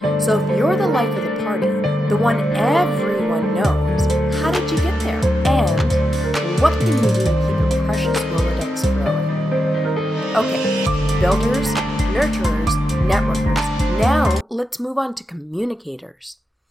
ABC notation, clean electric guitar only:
X:1
M:4/4
L:1/8
Q:1/4=133
K:Cdor
V:1 name="Clean electric guitar"
[D,G,A,Dd] G, A, D d D A, G, | D, G, A, D d D A, G, | D, ^F, A, D d D A, F, | D, ^F, A, D d D A, F, |
E, G, C E e E C G, | E, G, C E e E C G, | D, G, A, D d D A, G, | D, G, A, D d D A, G, |]